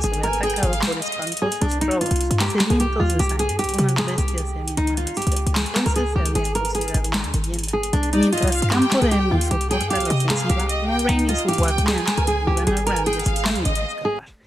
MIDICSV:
0, 0, Header, 1, 5, 480
1, 0, Start_track
1, 0, Key_signature, -3, "minor"
1, 0, Tempo, 394737
1, 44, Time_signature, 4, 2, 24, 8
1, 17256, End_track
2, 0, Start_track
2, 0, Title_t, "Violin section"
2, 0, Program_c, 0, 48
2, 283, Note_on_c, 0, 80, 81
2, 512, Note_off_c, 0, 80, 0
2, 526, Note_on_c, 0, 79, 78
2, 753, Note_off_c, 0, 79, 0
2, 765, Note_on_c, 0, 77, 92
2, 1216, Note_off_c, 0, 77, 0
2, 1240, Note_on_c, 0, 75, 88
2, 1470, Note_off_c, 0, 75, 0
2, 9891, Note_on_c, 0, 74, 87
2, 10116, Note_off_c, 0, 74, 0
2, 10125, Note_on_c, 0, 75, 77
2, 10353, Note_off_c, 0, 75, 0
2, 10359, Note_on_c, 0, 77, 92
2, 10589, Note_off_c, 0, 77, 0
2, 10610, Note_on_c, 0, 79, 93
2, 11518, Note_off_c, 0, 79, 0
2, 11805, Note_on_c, 0, 79, 90
2, 12033, Note_off_c, 0, 79, 0
2, 12045, Note_on_c, 0, 77, 87
2, 12272, Note_off_c, 0, 77, 0
2, 12281, Note_on_c, 0, 75, 83
2, 12510, Note_off_c, 0, 75, 0
2, 12526, Note_on_c, 0, 77, 96
2, 12976, Note_off_c, 0, 77, 0
2, 13004, Note_on_c, 0, 75, 87
2, 13232, Note_off_c, 0, 75, 0
2, 13241, Note_on_c, 0, 79, 87
2, 13470, Note_off_c, 0, 79, 0
2, 13723, Note_on_c, 0, 75, 80
2, 13952, Note_off_c, 0, 75, 0
2, 13967, Note_on_c, 0, 77, 77
2, 14194, Note_off_c, 0, 77, 0
2, 14204, Note_on_c, 0, 79, 88
2, 14432, Note_off_c, 0, 79, 0
2, 14449, Note_on_c, 0, 80, 99
2, 15358, Note_off_c, 0, 80, 0
2, 15644, Note_on_c, 0, 80, 84
2, 15872, Note_off_c, 0, 80, 0
2, 15885, Note_on_c, 0, 79, 77
2, 16113, Note_off_c, 0, 79, 0
2, 16124, Note_on_c, 0, 77, 94
2, 16576, Note_off_c, 0, 77, 0
2, 16600, Note_on_c, 0, 75, 91
2, 16830, Note_off_c, 0, 75, 0
2, 17256, End_track
3, 0, Start_track
3, 0, Title_t, "Nylon-string guitar"
3, 0, Program_c, 1, 24
3, 43, Note_on_c, 1, 68, 105
3, 271, Note_off_c, 1, 68, 0
3, 285, Note_on_c, 1, 70, 92
3, 512, Note_off_c, 1, 70, 0
3, 524, Note_on_c, 1, 68, 84
3, 1676, Note_off_c, 1, 68, 0
3, 1724, Note_on_c, 1, 68, 80
3, 1951, Note_off_c, 1, 68, 0
3, 1963, Note_on_c, 1, 62, 107
3, 2191, Note_off_c, 1, 62, 0
3, 2204, Note_on_c, 1, 63, 86
3, 2431, Note_off_c, 1, 63, 0
3, 2445, Note_on_c, 1, 65, 76
3, 2896, Note_off_c, 1, 65, 0
3, 2925, Note_on_c, 1, 67, 87
3, 3263, Note_off_c, 1, 67, 0
3, 3285, Note_on_c, 1, 68, 74
3, 3399, Note_off_c, 1, 68, 0
3, 3405, Note_on_c, 1, 67, 86
3, 3632, Note_off_c, 1, 67, 0
3, 3644, Note_on_c, 1, 65, 81
3, 3872, Note_off_c, 1, 65, 0
3, 3885, Note_on_c, 1, 67, 99
3, 4112, Note_off_c, 1, 67, 0
3, 4126, Note_on_c, 1, 68, 100
3, 4352, Note_off_c, 1, 68, 0
3, 4364, Note_on_c, 1, 67, 87
3, 4815, Note_off_c, 1, 67, 0
3, 4847, Note_on_c, 1, 68, 94
3, 5073, Note_off_c, 1, 68, 0
3, 5086, Note_on_c, 1, 67, 89
3, 5762, Note_off_c, 1, 67, 0
3, 5805, Note_on_c, 1, 63, 110
3, 6032, Note_off_c, 1, 63, 0
3, 6045, Note_on_c, 1, 65, 82
3, 6272, Note_off_c, 1, 65, 0
3, 6284, Note_on_c, 1, 67, 72
3, 6735, Note_off_c, 1, 67, 0
3, 6766, Note_on_c, 1, 68, 80
3, 7104, Note_off_c, 1, 68, 0
3, 7126, Note_on_c, 1, 70, 82
3, 7239, Note_off_c, 1, 70, 0
3, 7247, Note_on_c, 1, 68, 82
3, 7473, Note_off_c, 1, 68, 0
3, 7486, Note_on_c, 1, 67, 86
3, 7713, Note_off_c, 1, 67, 0
3, 7725, Note_on_c, 1, 68, 103
3, 7952, Note_off_c, 1, 68, 0
3, 7966, Note_on_c, 1, 70, 94
3, 8193, Note_off_c, 1, 70, 0
3, 8206, Note_on_c, 1, 68, 83
3, 9356, Note_off_c, 1, 68, 0
3, 9403, Note_on_c, 1, 68, 81
3, 9631, Note_off_c, 1, 68, 0
3, 9644, Note_on_c, 1, 62, 109
3, 9872, Note_off_c, 1, 62, 0
3, 9884, Note_on_c, 1, 63, 83
3, 10112, Note_off_c, 1, 63, 0
3, 10123, Note_on_c, 1, 65, 77
3, 10575, Note_off_c, 1, 65, 0
3, 10604, Note_on_c, 1, 67, 85
3, 10943, Note_off_c, 1, 67, 0
3, 10965, Note_on_c, 1, 68, 71
3, 11078, Note_off_c, 1, 68, 0
3, 11083, Note_on_c, 1, 67, 86
3, 11311, Note_off_c, 1, 67, 0
3, 11324, Note_on_c, 1, 65, 84
3, 11552, Note_off_c, 1, 65, 0
3, 11564, Note_on_c, 1, 67, 100
3, 11792, Note_off_c, 1, 67, 0
3, 11803, Note_on_c, 1, 68, 100
3, 12031, Note_off_c, 1, 68, 0
3, 12043, Note_on_c, 1, 67, 87
3, 12495, Note_off_c, 1, 67, 0
3, 12525, Note_on_c, 1, 68, 93
3, 12752, Note_off_c, 1, 68, 0
3, 12763, Note_on_c, 1, 67, 89
3, 13440, Note_off_c, 1, 67, 0
3, 13484, Note_on_c, 1, 63, 110
3, 13712, Note_off_c, 1, 63, 0
3, 13724, Note_on_c, 1, 65, 83
3, 13951, Note_off_c, 1, 65, 0
3, 13964, Note_on_c, 1, 67, 76
3, 14415, Note_off_c, 1, 67, 0
3, 14446, Note_on_c, 1, 68, 80
3, 14784, Note_off_c, 1, 68, 0
3, 14806, Note_on_c, 1, 70, 79
3, 14919, Note_off_c, 1, 70, 0
3, 14926, Note_on_c, 1, 68, 79
3, 15153, Note_off_c, 1, 68, 0
3, 15165, Note_on_c, 1, 67, 86
3, 15392, Note_off_c, 1, 67, 0
3, 15405, Note_on_c, 1, 68, 102
3, 15632, Note_off_c, 1, 68, 0
3, 15645, Note_on_c, 1, 70, 94
3, 15872, Note_off_c, 1, 70, 0
3, 15886, Note_on_c, 1, 68, 85
3, 17037, Note_off_c, 1, 68, 0
3, 17083, Note_on_c, 1, 68, 79
3, 17256, Note_off_c, 1, 68, 0
3, 17256, End_track
4, 0, Start_track
4, 0, Title_t, "808-style bass"
4, 0, Program_c, 2, 38
4, 43, Note_on_c, 2, 32, 116
4, 735, Note_off_c, 2, 32, 0
4, 763, Note_on_c, 2, 32, 109
4, 1004, Note_off_c, 2, 32, 0
4, 1965, Note_on_c, 2, 36, 113
4, 2310, Note_off_c, 2, 36, 0
4, 2564, Note_on_c, 2, 36, 99
4, 2795, Note_off_c, 2, 36, 0
4, 2803, Note_on_c, 2, 43, 103
4, 3034, Note_off_c, 2, 43, 0
4, 3284, Note_on_c, 2, 36, 107
4, 3630, Note_off_c, 2, 36, 0
4, 3644, Note_on_c, 2, 39, 106
4, 3875, Note_off_c, 2, 39, 0
4, 3884, Note_on_c, 2, 36, 109
4, 4243, Note_on_c, 2, 43, 102
4, 4262, Note_off_c, 2, 36, 0
4, 4423, Note_on_c, 2, 36, 99
4, 4441, Note_off_c, 2, 43, 0
4, 4595, Note_off_c, 2, 36, 0
4, 4603, Note_on_c, 2, 48, 108
4, 5064, Note_off_c, 2, 48, 0
4, 5083, Note_on_c, 2, 36, 104
4, 5775, Note_off_c, 2, 36, 0
4, 5803, Note_on_c, 2, 37, 111
4, 6150, Note_off_c, 2, 37, 0
4, 6404, Note_on_c, 2, 37, 102
4, 6634, Note_off_c, 2, 37, 0
4, 6644, Note_on_c, 2, 37, 98
4, 6875, Note_off_c, 2, 37, 0
4, 7125, Note_on_c, 2, 37, 104
4, 7470, Note_off_c, 2, 37, 0
4, 7485, Note_on_c, 2, 37, 104
4, 7715, Note_off_c, 2, 37, 0
4, 7723, Note_on_c, 2, 32, 117
4, 8415, Note_off_c, 2, 32, 0
4, 8443, Note_on_c, 2, 32, 111
4, 8803, Note_on_c, 2, 39, 99
4, 8822, Note_off_c, 2, 32, 0
4, 8918, Note_off_c, 2, 39, 0
4, 8924, Note_on_c, 2, 32, 106
4, 9616, Note_off_c, 2, 32, 0
4, 9644, Note_on_c, 2, 36, 116
4, 9990, Note_off_c, 2, 36, 0
4, 10244, Note_on_c, 2, 36, 98
4, 10475, Note_off_c, 2, 36, 0
4, 10484, Note_on_c, 2, 43, 103
4, 10715, Note_off_c, 2, 43, 0
4, 10963, Note_on_c, 2, 36, 106
4, 11309, Note_off_c, 2, 36, 0
4, 11324, Note_on_c, 2, 39, 108
4, 11554, Note_off_c, 2, 39, 0
4, 11563, Note_on_c, 2, 36, 109
4, 11924, Note_on_c, 2, 43, 105
4, 11942, Note_off_c, 2, 36, 0
4, 12103, Note_on_c, 2, 36, 100
4, 12121, Note_off_c, 2, 43, 0
4, 12275, Note_off_c, 2, 36, 0
4, 12284, Note_on_c, 2, 48, 106
4, 12745, Note_off_c, 2, 48, 0
4, 12764, Note_on_c, 2, 36, 112
4, 13455, Note_off_c, 2, 36, 0
4, 13484, Note_on_c, 2, 37, 114
4, 13830, Note_off_c, 2, 37, 0
4, 14084, Note_on_c, 2, 37, 102
4, 14315, Note_off_c, 2, 37, 0
4, 14325, Note_on_c, 2, 37, 101
4, 14555, Note_off_c, 2, 37, 0
4, 14804, Note_on_c, 2, 37, 108
4, 15150, Note_off_c, 2, 37, 0
4, 15164, Note_on_c, 2, 37, 102
4, 15395, Note_off_c, 2, 37, 0
4, 15404, Note_on_c, 2, 32, 112
4, 16095, Note_off_c, 2, 32, 0
4, 16124, Note_on_c, 2, 32, 114
4, 16485, Note_on_c, 2, 39, 98
4, 16503, Note_off_c, 2, 32, 0
4, 16599, Note_off_c, 2, 39, 0
4, 16604, Note_on_c, 2, 32, 105
4, 16835, Note_off_c, 2, 32, 0
4, 17256, End_track
5, 0, Start_track
5, 0, Title_t, "Drums"
5, 44, Note_on_c, 9, 42, 80
5, 164, Note_off_c, 9, 42, 0
5, 164, Note_on_c, 9, 42, 64
5, 285, Note_off_c, 9, 42, 0
5, 285, Note_on_c, 9, 42, 77
5, 404, Note_off_c, 9, 42, 0
5, 404, Note_on_c, 9, 42, 65
5, 524, Note_off_c, 9, 42, 0
5, 524, Note_on_c, 9, 42, 61
5, 604, Note_off_c, 9, 42, 0
5, 604, Note_on_c, 9, 42, 59
5, 685, Note_off_c, 9, 42, 0
5, 685, Note_on_c, 9, 42, 61
5, 763, Note_off_c, 9, 42, 0
5, 763, Note_on_c, 9, 42, 85
5, 885, Note_off_c, 9, 42, 0
5, 886, Note_on_c, 9, 42, 66
5, 998, Note_on_c, 9, 39, 98
5, 1004, Note_on_c, 9, 38, 117
5, 1005, Note_off_c, 9, 42, 0
5, 1005, Note_on_c, 9, 42, 96
5, 1120, Note_off_c, 9, 39, 0
5, 1123, Note_off_c, 9, 42, 0
5, 1123, Note_on_c, 9, 42, 61
5, 1126, Note_off_c, 9, 38, 0
5, 1242, Note_off_c, 9, 42, 0
5, 1242, Note_on_c, 9, 42, 73
5, 1363, Note_off_c, 9, 42, 0
5, 1365, Note_on_c, 9, 42, 52
5, 1485, Note_off_c, 9, 42, 0
5, 1485, Note_on_c, 9, 42, 45
5, 1544, Note_off_c, 9, 42, 0
5, 1544, Note_on_c, 9, 42, 55
5, 1604, Note_off_c, 9, 42, 0
5, 1604, Note_on_c, 9, 42, 70
5, 1664, Note_off_c, 9, 42, 0
5, 1664, Note_on_c, 9, 42, 81
5, 1786, Note_off_c, 9, 42, 0
5, 1846, Note_on_c, 9, 42, 77
5, 1964, Note_off_c, 9, 42, 0
5, 1964, Note_on_c, 9, 42, 81
5, 2085, Note_off_c, 9, 42, 0
5, 2085, Note_on_c, 9, 42, 63
5, 2205, Note_off_c, 9, 42, 0
5, 2205, Note_on_c, 9, 42, 79
5, 2324, Note_off_c, 9, 42, 0
5, 2324, Note_on_c, 9, 42, 65
5, 2444, Note_off_c, 9, 42, 0
5, 2444, Note_on_c, 9, 42, 62
5, 2503, Note_off_c, 9, 42, 0
5, 2503, Note_on_c, 9, 42, 61
5, 2564, Note_off_c, 9, 42, 0
5, 2564, Note_on_c, 9, 42, 63
5, 2624, Note_off_c, 9, 42, 0
5, 2624, Note_on_c, 9, 42, 63
5, 2682, Note_off_c, 9, 42, 0
5, 2682, Note_on_c, 9, 42, 83
5, 2804, Note_off_c, 9, 42, 0
5, 2805, Note_on_c, 9, 42, 69
5, 2918, Note_on_c, 9, 39, 97
5, 2924, Note_off_c, 9, 42, 0
5, 2924, Note_on_c, 9, 38, 120
5, 2924, Note_on_c, 9, 42, 97
5, 3040, Note_off_c, 9, 39, 0
5, 3043, Note_off_c, 9, 42, 0
5, 3043, Note_on_c, 9, 42, 60
5, 3046, Note_off_c, 9, 38, 0
5, 3158, Note_on_c, 9, 39, 69
5, 3162, Note_off_c, 9, 42, 0
5, 3162, Note_on_c, 9, 42, 74
5, 3164, Note_on_c, 9, 38, 88
5, 3280, Note_off_c, 9, 39, 0
5, 3283, Note_off_c, 9, 42, 0
5, 3285, Note_on_c, 9, 42, 53
5, 3286, Note_off_c, 9, 38, 0
5, 3403, Note_off_c, 9, 42, 0
5, 3403, Note_on_c, 9, 42, 74
5, 3525, Note_off_c, 9, 42, 0
5, 3766, Note_on_c, 9, 42, 81
5, 3884, Note_off_c, 9, 42, 0
5, 3884, Note_on_c, 9, 42, 82
5, 4005, Note_off_c, 9, 42, 0
5, 4005, Note_on_c, 9, 42, 64
5, 4125, Note_off_c, 9, 42, 0
5, 4125, Note_on_c, 9, 42, 80
5, 4244, Note_off_c, 9, 42, 0
5, 4244, Note_on_c, 9, 42, 67
5, 4364, Note_off_c, 9, 42, 0
5, 4364, Note_on_c, 9, 42, 63
5, 4424, Note_off_c, 9, 42, 0
5, 4424, Note_on_c, 9, 42, 61
5, 4484, Note_off_c, 9, 42, 0
5, 4484, Note_on_c, 9, 42, 63
5, 4544, Note_off_c, 9, 42, 0
5, 4544, Note_on_c, 9, 42, 64
5, 4602, Note_off_c, 9, 42, 0
5, 4602, Note_on_c, 9, 42, 82
5, 4724, Note_off_c, 9, 42, 0
5, 4725, Note_on_c, 9, 42, 70
5, 4838, Note_on_c, 9, 39, 96
5, 4844, Note_off_c, 9, 42, 0
5, 4844, Note_on_c, 9, 38, 124
5, 4844, Note_on_c, 9, 42, 92
5, 4959, Note_off_c, 9, 39, 0
5, 4963, Note_off_c, 9, 42, 0
5, 4963, Note_on_c, 9, 42, 63
5, 4965, Note_off_c, 9, 38, 0
5, 5082, Note_off_c, 9, 42, 0
5, 5082, Note_on_c, 9, 42, 74
5, 5203, Note_off_c, 9, 42, 0
5, 5205, Note_on_c, 9, 42, 53
5, 5323, Note_off_c, 9, 42, 0
5, 5323, Note_on_c, 9, 42, 75
5, 5444, Note_off_c, 9, 42, 0
5, 5686, Note_on_c, 9, 42, 80
5, 5805, Note_off_c, 9, 42, 0
5, 5805, Note_on_c, 9, 42, 81
5, 5925, Note_off_c, 9, 42, 0
5, 5925, Note_on_c, 9, 42, 65
5, 6046, Note_off_c, 9, 42, 0
5, 6046, Note_on_c, 9, 42, 79
5, 6165, Note_off_c, 9, 42, 0
5, 6165, Note_on_c, 9, 42, 67
5, 6285, Note_off_c, 9, 42, 0
5, 6285, Note_on_c, 9, 42, 61
5, 6345, Note_off_c, 9, 42, 0
5, 6345, Note_on_c, 9, 42, 61
5, 6405, Note_off_c, 9, 42, 0
5, 6405, Note_on_c, 9, 42, 62
5, 6465, Note_off_c, 9, 42, 0
5, 6465, Note_on_c, 9, 42, 62
5, 6523, Note_off_c, 9, 42, 0
5, 6523, Note_on_c, 9, 42, 85
5, 6645, Note_off_c, 9, 42, 0
5, 6646, Note_on_c, 9, 42, 67
5, 6758, Note_on_c, 9, 39, 96
5, 6764, Note_off_c, 9, 42, 0
5, 6764, Note_on_c, 9, 38, 120
5, 6764, Note_on_c, 9, 42, 94
5, 6880, Note_off_c, 9, 39, 0
5, 6883, Note_off_c, 9, 42, 0
5, 6883, Note_on_c, 9, 42, 63
5, 6886, Note_off_c, 9, 38, 0
5, 6998, Note_on_c, 9, 39, 71
5, 7001, Note_off_c, 9, 42, 0
5, 7001, Note_on_c, 9, 42, 74
5, 7004, Note_on_c, 9, 38, 92
5, 7120, Note_off_c, 9, 39, 0
5, 7123, Note_off_c, 9, 42, 0
5, 7124, Note_on_c, 9, 42, 53
5, 7126, Note_off_c, 9, 38, 0
5, 7242, Note_off_c, 9, 42, 0
5, 7242, Note_on_c, 9, 42, 76
5, 7364, Note_off_c, 9, 42, 0
5, 7606, Note_on_c, 9, 42, 78
5, 7724, Note_off_c, 9, 42, 0
5, 7724, Note_on_c, 9, 42, 84
5, 7845, Note_off_c, 9, 42, 0
5, 7845, Note_on_c, 9, 42, 63
5, 7966, Note_off_c, 9, 42, 0
5, 7966, Note_on_c, 9, 42, 76
5, 8084, Note_off_c, 9, 42, 0
5, 8084, Note_on_c, 9, 42, 67
5, 8205, Note_off_c, 9, 42, 0
5, 8205, Note_on_c, 9, 42, 62
5, 8284, Note_off_c, 9, 42, 0
5, 8284, Note_on_c, 9, 42, 61
5, 8364, Note_off_c, 9, 42, 0
5, 8364, Note_on_c, 9, 42, 63
5, 8443, Note_off_c, 9, 42, 0
5, 8443, Note_on_c, 9, 42, 83
5, 8565, Note_off_c, 9, 42, 0
5, 8566, Note_on_c, 9, 42, 70
5, 8678, Note_on_c, 9, 39, 97
5, 8684, Note_off_c, 9, 42, 0
5, 8684, Note_on_c, 9, 38, 117
5, 8684, Note_on_c, 9, 42, 97
5, 8800, Note_off_c, 9, 39, 0
5, 8803, Note_off_c, 9, 42, 0
5, 8803, Note_on_c, 9, 42, 63
5, 8806, Note_off_c, 9, 38, 0
5, 8922, Note_off_c, 9, 42, 0
5, 8922, Note_on_c, 9, 42, 75
5, 9044, Note_off_c, 9, 42, 0
5, 9044, Note_on_c, 9, 42, 53
5, 9165, Note_off_c, 9, 42, 0
5, 9165, Note_on_c, 9, 42, 46
5, 9224, Note_off_c, 9, 42, 0
5, 9224, Note_on_c, 9, 42, 57
5, 9284, Note_off_c, 9, 42, 0
5, 9284, Note_on_c, 9, 42, 68
5, 9344, Note_off_c, 9, 42, 0
5, 9344, Note_on_c, 9, 42, 82
5, 9466, Note_off_c, 9, 42, 0
5, 9526, Note_on_c, 9, 42, 81
5, 9644, Note_off_c, 9, 42, 0
5, 9644, Note_on_c, 9, 42, 80
5, 9764, Note_off_c, 9, 42, 0
5, 9764, Note_on_c, 9, 42, 64
5, 9885, Note_off_c, 9, 42, 0
5, 9885, Note_on_c, 9, 42, 79
5, 10004, Note_off_c, 9, 42, 0
5, 10004, Note_on_c, 9, 42, 66
5, 10124, Note_off_c, 9, 42, 0
5, 10124, Note_on_c, 9, 42, 60
5, 10184, Note_off_c, 9, 42, 0
5, 10184, Note_on_c, 9, 42, 61
5, 10244, Note_off_c, 9, 42, 0
5, 10244, Note_on_c, 9, 42, 61
5, 10304, Note_off_c, 9, 42, 0
5, 10304, Note_on_c, 9, 42, 63
5, 10363, Note_off_c, 9, 42, 0
5, 10363, Note_on_c, 9, 42, 86
5, 10485, Note_off_c, 9, 42, 0
5, 10485, Note_on_c, 9, 42, 68
5, 10598, Note_on_c, 9, 39, 97
5, 10604, Note_off_c, 9, 42, 0
5, 10604, Note_on_c, 9, 38, 121
5, 10604, Note_on_c, 9, 42, 97
5, 10719, Note_off_c, 9, 39, 0
5, 10723, Note_off_c, 9, 42, 0
5, 10723, Note_on_c, 9, 42, 60
5, 10725, Note_off_c, 9, 38, 0
5, 10838, Note_on_c, 9, 39, 72
5, 10842, Note_off_c, 9, 42, 0
5, 10842, Note_on_c, 9, 42, 75
5, 10844, Note_on_c, 9, 38, 90
5, 10960, Note_off_c, 9, 39, 0
5, 10963, Note_off_c, 9, 42, 0
5, 10965, Note_on_c, 9, 42, 54
5, 10966, Note_off_c, 9, 38, 0
5, 11082, Note_off_c, 9, 42, 0
5, 11082, Note_on_c, 9, 42, 73
5, 11204, Note_off_c, 9, 42, 0
5, 11445, Note_on_c, 9, 42, 80
5, 11564, Note_off_c, 9, 42, 0
5, 11564, Note_on_c, 9, 42, 79
5, 11684, Note_off_c, 9, 42, 0
5, 11684, Note_on_c, 9, 42, 62
5, 11805, Note_off_c, 9, 42, 0
5, 11805, Note_on_c, 9, 42, 77
5, 11924, Note_off_c, 9, 42, 0
5, 11924, Note_on_c, 9, 42, 65
5, 12044, Note_off_c, 9, 42, 0
5, 12044, Note_on_c, 9, 42, 61
5, 12104, Note_off_c, 9, 42, 0
5, 12104, Note_on_c, 9, 42, 61
5, 12164, Note_off_c, 9, 42, 0
5, 12164, Note_on_c, 9, 42, 64
5, 12225, Note_off_c, 9, 42, 0
5, 12225, Note_on_c, 9, 42, 64
5, 12284, Note_off_c, 9, 42, 0
5, 12284, Note_on_c, 9, 42, 81
5, 12405, Note_off_c, 9, 42, 0
5, 12406, Note_on_c, 9, 42, 70
5, 12518, Note_on_c, 9, 39, 100
5, 12524, Note_on_c, 9, 38, 124
5, 12525, Note_off_c, 9, 42, 0
5, 12525, Note_on_c, 9, 42, 96
5, 12640, Note_off_c, 9, 39, 0
5, 12644, Note_off_c, 9, 42, 0
5, 12644, Note_on_c, 9, 42, 62
5, 12646, Note_off_c, 9, 38, 0
5, 12762, Note_off_c, 9, 42, 0
5, 12762, Note_on_c, 9, 42, 76
5, 12884, Note_off_c, 9, 42, 0
5, 12884, Note_on_c, 9, 42, 54
5, 13004, Note_off_c, 9, 42, 0
5, 13004, Note_on_c, 9, 42, 74
5, 13125, Note_off_c, 9, 42, 0
5, 13366, Note_on_c, 9, 42, 78
5, 13484, Note_off_c, 9, 42, 0
5, 13484, Note_on_c, 9, 42, 82
5, 13605, Note_off_c, 9, 42, 0
5, 13605, Note_on_c, 9, 42, 65
5, 13725, Note_off_c, 9, 42, 0
5, 13725, Note_on_c, 9, 42, 79
5, 13844, Note_off_c, 9, 42, 0
5, 13844, Note_on_c, 9, 42, 66
5, 13966, Note_off_c, 9, 42, 0
5, 13966, Note_on_c, 9, 42, 59
5, 14025, Note_off_c, 9, 42, 0
5, 14025, Note_on_c, 9, 42, 62
5, 14085, Note_off_c, 9, 42, 0
5, 14085, Note_on_c, 9, 42, 64
5, 14145, Note_off_c, 9, 42, 0
5, 14145, Note_on_c, 9, 42, 63
5, 14204, Note_off_c, 9, 42, 0
5, 14204, Note_on_c, 9, 42, 83
5, 14326, Note_off_c, 9, 42, 0
5, 14327, Note_on_c, 9, 42, 69
5, 14439, Note_on_c, 9, 39, 100
5, 14445, Note_on_c, 9, 38, 124
5, 14446, Note_off_c, 9, 42, 0
5, 14446, Note_on_c, 9, 42, 96
5, 14561, Note_off_c, 9, 39, 0
5, 14564, Note_off_c, 9, 42, 0
5, 14564, Note_on_c, 9, 42, 62
5, 14567, Note_off_c, 9, 38, 0
5, 14679, Note_on_c, 9, 39, 71
5, 14683, Note_off_c, 9, 42, 0
5, 14683, Note_on_c, 9, 42, 77
5, 14685, Note_on_c, 9, 38, 87
5, 14801, Note_off_c, 9, 39, 0
5, 14804, Note_off_c, 9, 42, 0
5, 14805, Note_on_c, 9, 42, 54
5, 14807, Note_off_c, 9, 38, 0
5, 14923, Note_off_c, 9, 42, 0
5, 14923, Note_on_c, 9, 42, 77
5, 15045, Note_off_c, 9, 42, 0
5, 15287, Note_on_c, 9, 42, 75
5, 15405, Note_off_c, 9, 42, 0
5, 15405, Note_on_c, 9, 42, 82
5, 15526, Note_off_c, 9, 42, 0
5, 15526, Note_on_c, 9, 42, 67
5, 15646, Note_off_c, 9, 42, 0
5, 15646, Note_on_c, 9, 42, 77
5, 15764, Note_off_c, 9, 42, 0
5, 15764, Note_on_c, 9, 42, 65
5, 15885, Note_off_c, 9, 42, 0
5, 15885, Note_on_c, 9, 42, 60
5, 15965, Note_off_c, 9, 42, 0
5, 15965, Note_on_c, 9, 42, 62
5, 16045, Note_off_c, 9, 42, 0
5, 16045, Note_on_c, 9, 42, 64
5, 16123, Note_off_c, 9, 42, 0
5, 16123, Note_on_c, 9, 42, 84
5, 16245, Note_off_c, 9, 42, 0
5, 16246, Note_on_c, 9, 42, 66
5, 16358, Note_on_c, 9, 39, 97
5, 16364, Note_off_c, 9, 42, 0
5, 16364, Note_on_c, 9, 38, 123
5, 16364, Note_on_c, 9, 42, 93
5, 16480, Note_off_c, 9, 39, 0
5, 16483, Note_off_c, 9, 42, 0
5, 16483, Note_on_c, 9, 42, 61
5, 16486, Note_off_c, 9, 38, 0
5, 16602, Note_off_c, 9, 42, 0
5, 16602, Note_on_c, 9, 42, 75
5, 16723, Note_off_c, 9, 42, 0
5, 16725, Note_on_c, 9, 42, 54
5, 16847, Note_off_c, 9, 42, 0
5, 17256, End_track
0, 0, End_of_file